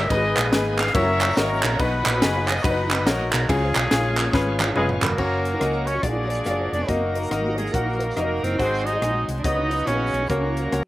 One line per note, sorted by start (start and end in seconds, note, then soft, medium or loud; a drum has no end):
0.00 0.10 E5 loud
0.09 0.33 G#1 loud
0.09 0.75 G#2 medium
0.09 0.93 B3 medium
0.09 0.93 D#4 medium
0.09 0.42 D#4 medium
0.09 0.93 G#4 medium
0.09 0.42 G#4 medium
0.09 0.91 G#4 medium
0.09 0.91 B4 medium
0.09 0.43 B4 medium
0.09 0.48 D#5 loud
0.09 kick medium
0.09 ride medium
0.37 0.51 A#1 medium
0.37 clap loud
0.37 ride medium
0.52 0.89 G#1 medium
0.52 0.84 D#4 medium
0.52 0.84 G#4 medium
0.52 0.85 B4 medium
0.52 snare loud
0.52 ride medium
0.79 0.94 F5 loud
0.79 snare soft
0.79 clap medium
0.79 ride medium
0.87 snare soft
0.94 1.31 F#1 loud
0.94 1.78 F#3 medium
0.94 1.27 A#3 medium
0.94 1.78 A#3 medium
0.94 1.27 C#4 medium
0.94 1.78 C#4 medium
0.94 1.27 E4 medium
0.94 1.78 E4 medium
0.94 1.27 F#4 medium
0.94 1.78 A#4 medium
0.94 1.35 A#4 medium
0.94 1.76 C#5 medium
0.94 1.27 C#5 medium
0.94 1.37 E5 loud
0.94 kick loud
0.94 ride medium
1.21 clap loud
1.21 ride medium
1.37 1.60 G#1 medium
1.37 1.69 A#3 medium
1.37 1.69 C#4 medium
1.37 1.69 E4 medium
1.37 1.69 F#4 medium
1.37 1.62 A#4 loud
1.37 1.69 D#5 medium
1.37 snare loud
1.37 ride medium
1.63 1.77 A#1 loud
1.63 1.78 A#4 loud
1.63 clap loud
1.63 ride medium
1.79 2.02 B1 loud
1.79 2.44 B2 medium
1.79 3.45 B3 medium
1.79 3.45 D#4 medium
1.79 2.11 D#4 medium
1.79 2.61 D#4 medium
1.79 1.86 F4 medium
1.79 2.11 F#4 medium
1.79 2.61 F#4 medium
1.79 2.48 B4 loud
1.79 2.12 B4 medium
1.79 kick loud
1.79 ride medium
1.84 3.48 F#4 medium
2.06 2.19 A#1 loud
2.06 clap loud
2.06 ride medium
2.21 2.58 F#1 loud
2.21 2.53 D#4 medium
2.21 2.54 F#4 medium
2.21 2.54 G#4 medium
2.21 snare loud
2.21 ride medium
2.48 2.64 D#5 loud
2.48 clap medium
2.48 ride medium
2.64 3.07 F#1 loud
2.64 2.96 D#4 medium
2.64 3.45 D#4 medium
2.64 2.96 F#4 medium
2.64 3.45 F#4 medium
2.64 3.07 B4 loud
2.64 2.96 B4 medium
2.64 kick loud
2.64 ride medium
2.91 clap medium
2.91 ride medium
3.06 3.29 A#1 loud
3.06 3.38 D#4 medium
3.06 3.38 F#4 medium
3.06 3.31 A#4 loud
3.06 3.39 C#5 medium
3.06 snare loud
3.06 ride medium
3.32 3.47 B1 medium
3.32 3.47 A#4 medium
3.32 clap loud
3.32 ride medium
3.49 3.71 C#2 loud
3.49 4.14 C#3 medium
3.49 5.15 G#3 medium
3.49 3.81 C#4 medium
3.49 5.15 C#4 medium
3.49 4.72 C#4 medium
3.49 5.15 F4 medium
3.49 3.81 F4 medium
3.49 4.72 F4 medium
3.49 4.76 G#4 loud
3.49 3.81 G#4 medium
3.49 kick loud
3.49 ride medium
3.75 3.89 B1 medium
3.75 clap loud
3.75 ride medium
3.91 4.27 A#1 loud
3.91 4.23 C#4 medium
3.91 4.23 F4 medium
3.91 4.23 G#4 medium
3.91 snare loud
3.91 ride medium
4.17 clap medium
4.17 ride medium
4.33 4.70 G#1 loud
4.33 4.65 C#4 medium
4.33 4.66 F4 medium
4.33 4.66 B4 loud
4.33 kick loud
4.33 snare medium
4.60 clap loud
4.60 high tom medium
4.76 4.99 F#1 loud
4.76 4.89 G#3 medium
4.76 5.08 C#4 medium
4.76 5.08 F4 medium
4.76 4.88 G#4 medium
4.76 5.08 B4 medium
4.76 5.01 G#5 medium
4.76 mid tom medium
4.89 mid tom medium
5.02 5.16 F1 medium
5.02 5.89 A#3 medium
5.02 5.84 C#4 medium
5.02 5.84 F#4 medium
5.02 5.84 A#4 medium
5.02 5.17 B5 medium
5.02 clap loud
5.02 floor tom loud
5.10 floor tom medium
5.17 5.54 F#1 medium
5.17 6.01 F#3 medium
5.17 8.56 F#3 medium
5.17 6.01 A#3 soft
5.17 5.50 A#3 medium
5.17 8.56 A#3 medium
5.17 6.01 C#4 medium
5.17 5.50 C#4 medium
5.17 6.03 C#4 medium
5.17 6.03 F#4 medium
5.17 5.50 F#4 medium
5.17 6.01 A#4 medium
5.17 5.51 C#5 medium
5.17 kick medium
5.17 crash medium
5.45 closed hi-hat medium
5.60 5.97 C#2 medium
5.60 5.92 A#3 medium
5.60 5.93 C#4 medium
5.60 5.93 F#4 medium
5.60 5.93 D#5 medium
5.60 cross-stick loud
5.60 closed hi-hat medium
5.87 6.05 C#4 medium
5.87 6.03 C#5 medium
5.87 closed hi-hat medium
6.03 6.39 A#1 loud
6.03 6.68 A#2 medium
6.03 6.87 F#3 soft
6.03 6.88 G#3 medium
6.03 6.35 A#3 medium
6.03 6.87 A#3 medium
6.03 6.09 C#4 soft
6.03 6.73 D4 medium
6.03 6.88 D4 medium
6.03 6.85 F4 medium
6.03 6.35 F#4 medium
6.03 6.87 G#4 medium
6.03 6.35 G#4 medium
6.03 6.85 G#4 medium
6.03 6.71 D5 medium
6.03 6.35 D5 medium
6.03 kick loud
6.03 closed hi-hat medium
6.08 6.89 D4 medium
6.30 closed hi-hat medium
6.45 6.69 F#1 medium
6.45 6.78 A#3 medium
6.45 6.78 F#4 medium
6.45 6.78 G#4 medium
6.45 6.78 F5 medium
6.45 cross-stick medium
6.45 closed hi-hat medium
6.72 6.86 F1 medium
6.72 6.90 D4 medium
6.72 6.87 D5 medium
6.72 closed hi-hat medium
6.88 7.25 F#1 medium
6.88 8.58 D#3 medium
6.88 8.56 F#3 medium
6.88 7.20 A#3 medium
6.88 8.56 A#3 medium
6.88 7.31 A#3 medium
6.88 8.56 D#4 soft
6.88 7.21 D#4 medium
6.88 7.70 D#4 medium
6.88 10.27 D#4 medium
6.88 7.21 F#4 medium
6.88 7.70 F#4 medium
6.88 7.57 A#4 medium
6.88 8.56 A#4 medium
6.88 7.21 D#5 medium
6.88 kick medium
6.88 closed hi-hat medium
7.15 closed hi-hat medium
7.31 7.67 G#1 medium
7.31 7.63 A#3 medium
7.31 7.56 A#3 medium
7.31 7.63 D#4 medium
7.31 7.63 F#4 medium
7.31 7.64 D#5 medium
7.31 cross-stick medium
7.31 closed hi-hat medium
7.57 7.75 G#3 medium
7.57 7.73 G#4 medium
7.57 cross-stick soft
7.57 closed hi-hat medium
7.66 cross-stick soft
7.73 8.10 A#1 medium
7.73 8.16 A#3 medium
7.73 8.06 A#3 medium
7.73 8.06 D#4 medium
7.73 8.16 D#4 medium
7.73 8.06 F#4 medium
7.73 8.16 F#4 medium
7.73 8.15 A#4 medium
7.73 8.06 F#5 medium
7.73 kick loud
7.73 closed hi-hat medium
8.00 closed hi-hat medium
8.16 8.39 F1 medium
8.16 8.48 A#3 medium
8.16 8.45 A#3 medium
8.16 8.48 D#4 medium
8.16 8.57 D#4 medium
8.16 8.49 F#4 medium
8.16 8.57 F#4 medium
8.16 8.56 A#4 medium
8.16 8.49 D#5 medium
8.16 cross-stick medium
8.16 closed hi-hat medium
8.43 8.57 F#1 medium
8.43 8.87 C4 loud
8.43 closed hi-hat medium
8.58 8.96 G#1 medium
8.58 9.24 G#2 medium
8.58 9.43 F#3 medium
8.58 8.91 G#3 medium
8.58 9.44 G#3 medium
8.58 9.43 C4 medium
8.58 9.44 C4 medium
8.58 9.42 D#4 medium
8.58 8.91 D#4 medium
8.58 9.41 D#4 medium
8.58 8.65 F#4 medium
8.58 8.91 F#4 medium
8.58 8.86 F#4 medium
8.58 8.85 C5 loud
8.58 8.92 C5 medium
8.58 kick medium
8.58 closed hi-hat medium
8.64 9.45 G#4 medium
8.85 9.28 D#4 medium
8.85 9.41 F#4 medium
8.85 9.41 C5 medium
8.85 9.28 D#5 loud
8.85 closed hi-hat medium
9.01 9.24 A#1 medium
9.01 9.34 G#3 medium
9.01 9.34 D#4 medium
9.01 9.34 F#4 medium
9.01 9.34 G#4 medium
9.01 cross-stick medium
9.01 closed hi-hat medium
9.28 9.42 C2 medium
9.28 cross-stick soft
9.28 closed hi-hat medium
9.36 9.46 D4 medium
9.36 cross-stick soft
9.44 9.81 C#2 medium
9.44 10.10 C#3 medium
9.44 10.83 F#3 medium
9.44 10.28 F#3 medium
9.44 10.29 B3 medium
9.44 9.76 B3 medium
9.44 10.83 C#4 medium
9.44 10.28 C#4 medium
9.44 9.88 D#4 loud
9.44 9.77 D#4 medium
9.44 10.28 D#4 medium
9.44 9.77 F#4 medium
9.44 9.87 F#4 medium
9.44 10.28 B4 medium
9.44 10.26 B4 medium
9.44 9.77 C#5 medium
9.44 9.84 D#5 medium
9.44 kick loud
9.44 closed hi-hat medium
9.71 closed hi-hat medium
9.87 10.10 A#1 medium
9.87 10.19 B3 medium
9.87 10.29 C#4 medium
9.87 10.19 D#4 medium
9.87 10.19 F#4 medium
9.87 10.27 F#4 medium
9.87 10.27 G#4 medium
9.87 10.29 C#5 medium
9.87 10.19 C#5 medium
9.87 cross-stick medium
9.87 closed hi-hat medium
10.13 10.27 B1 medium
10.13 closed hi-hat medium
10.29 10.66 C#2 medium
10.29 10.83 C#3 medium
10.29 10.83 F#3 medium
10.29 10.83 A#3 medium
10.29 10.62 A#3 medium
10.29 10.83 A#3 soft
10.29 10.83 C#4 soft
10.29 10.62 C#4 medium
10.29 10.83 C#4 medium
10.29 10.83 F#4 medium
10.29 10.62 F#4 medium
10.29 10.83 F#4 medium
10.29 10.83 A#4 medium
10.29 10.62 C#5 medium
10.29 kick medium
10.29 closed hi-hat medium
10.57 closed hi-hat medium
10.72 10.83 C#2 medium
10.72 10.83 A#3 medium
10.72 10.83 C#4 medium
10.72 10.83 F#4 medium
10.72 10.83 C#5 medium
10.72 cross-stick medium
10.72 closed hi-hat medium